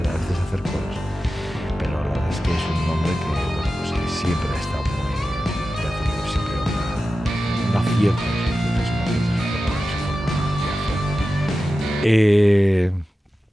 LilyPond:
<<
  \new Staff \with { instrumentName = "Lead electric guitar" } { \time 4/4 \key f \dorian \tempo 4 = 100 r1 | c''4. ees''8 f''8 d''4 c''8~ | c''8 d''4 ees''2 r8 | d''4. ees''8 f''8 f''4 ees''8 |
d''2. r4 | }
  \new Staff \with { instrumentName = "Clean electric guitar" } { \time 4/4 \key f \dorian g,8 g'8 d'8 c'8 d'8 g8 c'8 d'8 | f4 f'8 aes'8 f'8 c'8 f8 c'8 | aes,4 ees'8 aes'8 ees'8 c'8 aes8 bes,8 | bes,4. bes'4 bes8 f8 bes8 |
g,4 d'8 g'8 d'8 b8 g8 b8 | }
  \new Staff \with { instrumentName = "Distorted electric guitar" } { \clef bass \time 4/4 \key f \dorian r1 | r1 | r1 | <bes, f bes>8 <bes, f>8 <bes, f>8 <bes, f bes>8 <bes, f>8 <bes, f>8 <bes, f>8 <bes, f bes>8 |
<g, d g>8 <g, d>8 <g, d>8 <g, d g>8 <g, d>8 <g, d>8 <g, d>8 <g, d g>8 | }
  \new Staff \with { instrumentName = "Fingered electric bass" } { \clef bass \time 4/4 \key f \dorian g,,8 g,,8 g,,8 g,,8 g,,8 g,,8 g,,4 | f,,8 f,,8 f,,8 f,,8 f,,4 g,,4 | aes,,8 aes,,8 aes,,8 aes,,8 aes,,8 aes,,8 aes,,8 bes,,8 | bes,,8 bes,,8 bes,,8 bes,,8 bes,,4 bes,,4 |
g,,8 g,,8 g,,8 g,,8 g,,8 g,,8 f,,8 d,8 | }
  \new DrumStaff \with { instrumentName = "Drums" } \drummode { \time 4/4 <hho bd>8 hho8 <hho sn>8 hho8 <bd sn>8 toml16 bd16 bd8 tomfh16 sn16 | <cymc bd>8 hho8 <hho sn>8 hho8 <hho bd>8 <hho bd>8 <hho sn>8 hho8 | <hho bd>8 hho8 <hho sn>8 hho8 <hho bd>8 <hho bd>8 <hho sn>8 hho8 | <hho bd>8 hho8 <hho sn>8 hho8 <hho bd>8 <hho bd>8 <hho sn>8 hho8 |
<hho bd>8 hho8 <hho sn>8 hho8 <hho bd>8 <hho bd>8 <hho sn>8 hho8 | }
>>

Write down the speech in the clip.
veces a hacer coros. Pero la verdad es que es un hombre que, bueno, pues que siempre ha estado muy, que ha tenido siempre una, un acierto en sus letras y un acierto en su forma, en su forma de hacer. Eh,